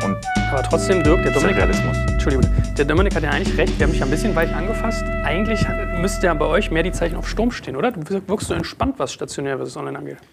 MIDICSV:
0, 0, Header, 1, 6, 480
1, 0, Start_track
1, 0, Key_signature, 1, "minor"
1, 0, Tempo, 689655
1, 729, Time_signature, 4, 2, 24, 8
1, 6410, End_track
2, 0, Start_track
2, 0, Title_t, "Muted trumpet"
2, 0, Program_c, 0, 59
2, 0, Note_on_c, 0, 74, 101
2, 135, Note_off_c, 0, 74, 0
2, 174, Note_on_c, 0, 78, 105
2, 502, Note_on_c, 0, 76, 111
2, 512, Note_off_c, 0, 78, 0
2, 2176, Note_off_c, 0, 76, 0
2, 2663, Note_on_c, 0, 76, 82
2, 5105, Note_off_c, 0, 76, 0
2, 6410, End_track
3, 0, Start_track
3, 0, Title_t, "Tine electric piano"
3, 0, Program_c, 1, 4
3, 496, Note_on_c, 1, 55, 69
3, 498, Note_on_c, 1, 57, 66
3, 501, Note_on_c, 1, 62, 69
3, 505, Note_on_c, 1, 67, 81
3, 664, Note_off_c, 1, 55, 0
3, 665, Note_off_c, 1, 57, 0
3, 666, Note_off_c, 1, 62, 0
3, 668, Note_off_c, 1, 67, 0
3, 728, Note_on_c, 1, 55, 76
3, 732, Note_on_c, 1, 57, 64
3, 735, Note_on_c, 1, 62, 65
3, 739, Note_on_c, 1, 66, 82
3, 899, Note_off_c, 1, 55, 0
3, 901, Note_off_c, 1, 57, 0
3, 903, Note_off_c, 1, 62, 0
3, 905, Note_off_c, 1, 66, 0
3, 969, Note_on_c, 1, 55, 59
3, 973, Note_on_c, 1, 57, 59
3, 976, Note_on_c, 1, 62, 59
3, 976, Note_on_c, 1, 65, 51
3, 1022, Note_on_c, 1, 66, 69
3, 1029, Note_off_c, 1, 65, 0
3, 1597, Note_off_c, 1, 55, 0
3, 1599, Note_off_c, 1, 57, 0
3, 1600, Note_off_c, 1, 62, 0
3, 1623, Note_off_c, 1, 66, 0
3, 2403, Note_on_c, 1, 55, 82
3, 2408, Note_on_c, 1, 57, 76
3, 2411, Note_on_c, 1, 62, 72
3, 2413, Note_on_c, 1, 66, 89
3, 2577, Note_off_c, 1, 55, 0
3, 2580, Note_off_c, 1, 57, 0
3, 2581, Note_off_c, 1, 62, 0
3, 2582, Note_off_c, 1, 66, 0
3, 2625, Note_on_c, 1, 55, 76
3, 2638, Note_on_c, 1, 57, 70
3, 2651, Note_on_c, 1, 62, 67
3, 2664, Note_on_c, 1, 66, 82
3, 5147, Note_off_c, 1, 55, 0
3, 5161, Note_off_c, 1, 57, 0
3, 5174, Note_off_c, 1, 62, 0
3, 5187, Note_off_c, 1, 66, 0
3, 6410, End_track
4, 0, Start_track
4, 0, Title_t, "Upright bass"
4, 0, Program_c, 2, 32
4, 0, Note_on_c, 2, 33, 88
4, 139, Note_off_c, 2, 33, 0
4, 249, Note_on_c, 2, 33, 87
4, 706, Note_off_c, 2, 33, 0
4, 732, Note_on_c, 2, 28, 90
4, 1099, Note_off_c, 2, 28, 0
4, 1220, Note_on_c, 2, 35, 84
4, 1671, Note_off_c, 2, 35, 0
4, 1695, Note_on_c, 2, 31, 83
4, 2061, Note_off_c, 2, 31, 0
4, 2177, Note_on_c, 2, 33, 72
4, 2401, Note_off_c, 2, 33, 0
4, 2414, Note_on_c, 2, 29, 78
4, 2640, Note_off_c, 2, 29, 0
4, 2648, Note_on_c, 2, 28, 84
4, 5171, Note_off_c, 2, 28, 0
4, 6410, End_track
5, 0, Start_track
5, 0, Title_t, "Muted upright bass strokes"
5, 160, Note_on_c, 9, 29, 44
5, 229, Note_off_c, 9, 29, 0
5, 1119, Note_on_c, 9, 29, 39
5, 1188, Note_off_c, 9, 29, 0
5, 2070, Note_on_c, 9, 29, 42
5, 2140, Note_off_c, 9, 29, 0
5, 6410, End_track
6, 0, Start_track
6, 0, Title_t, "Drums"
6, 6, Note_on_c, 9, 42, 73
6, 76, Note_off_c, 9, 42, 0
6, 157, Note_on_c, 9, 42, 52
6, 227, Note_off_c, 9, 42, 0
6, 247, Note_on_c, 9, 42, 85
6, 254, Note_on_c, 9, 38, 103
6, 316, Note_off_c, 9, 42, 0
6, 324, Note_off_c, 9, 38, 0
6, 399, Note_on_c, 9, 42, 47
6, 468, Note_off_c, 9, 42, 0
6, 492, Note_on_c, 9, 42, 67
6, 562, Note_off_c, 9, 42, 0
6, 639, Note_on_c, 9, 42, 58
6, 709, Note_off_c, 9, 42, 0
6, 730, Note_on_c, 9, 42, 76
6, 732, Note_on_c, 9, 36, 99
6, 799, Note_off_c, 9, 42, 0
6, 801, Note_off_c, 9, 36, 0
6, 878, Note_on_c, 9, 42, 46
6, 948, Note_off_c, 9, 42, 0
6, 970, Note_on_c, 9, 42, 58
6, 1040, Note_off_c, 9, 42, 0
6, 1114, Note_on_c, 9, 42, 46
6, 1117, Note_on_c, 9, 36, 75
6, 1184, Note_off_c, 9, 42, 0
6, 1187, Note_off_c, 9, 36, 0
6, 1205, Note_on_c, 9, 38, 94
6, 1207, Note_on_c, 9, 42, 75
6, 1275, Note_off_c, 9, 38, 0
6, 1277, Note_off_c, 9, 42, 0
6, 1352, Note_on_c, 9, 42, 44
6, 1421, Note_off_c, 9, 42, 0
6, 1446, Note_on_c, 9, 42, 64
6, 1448, Note_on_c, 9, 36, 86
6, 1516, Note_off_c, 9, 42, 0
6, 1517, Note_off_c, 9, 36, 0
6, 1602, Note_on_c, 9, 42, 47
6, 1672, Note_off_c, 9, 42, 0
6, 1688, Note_on_c, 9, 42, 74
6, 1694, Note_on_c, 9, 36, 80
6, 1758, Note_off_c, 9, 42, 0
6, 1764, Note_off_c, 9, 36, 0
6, 1839, Note_on_c, 9, 42, 49
6, 1909, Note_off_c, 9, 42, 0
6, 1927, Note_on_c, 9, 42, 72
6, 1997, Note_off_c, 9, 42, 0
6, 2069, Note_on_c, 9, 36, 79
6, 2070, Note_on_c, 9, 42, 45
6, 2139, Note_off_c, 9, 36, 0
6, 2140, Note_off_c, 9, 42, 0
6, 2164, Note_on_c, 9, 42, 77
6, 2167, Note_on_c, 9, 38, 50
6, 2234, Note_off_c, 9, 42, 0
6, 2237, Note_off_c, 9, 38, 0
6, 2310, Note_on_c, 9, 42, 45
6, 2314, Note_on_c, 9, 38, 54
6, 2380, Note_off_c, 9, 42, 0
6, 2383, Note_off_c, 9, 38, 0
6, 2404, Note_on_c, 9, 42, 63
6, 2408, Note_on_c, 9, 38, 75
6, 2473, Note_off_c, 9, 42, 0
6, 2478, Note_off_c, 9, 38, 0
6, 2553, Note_on_c, 9, 42, 52
6, 2557, Note_on_c, 9, 38, 80
6, 2623, Note_off_c, 9, 42, 0
6, 2627, Note_off_c, 9, 38, 0
6, 2642, Note_on_c, 9, 49, 71
6, 2646, Note_on_c, 9, 36, 86
6, 2712, Note_off_c, 9, 49, 0
6, 2716, Note_off_c, 9, 36, 0
6, 6410, End_track
0, 0, End_of_file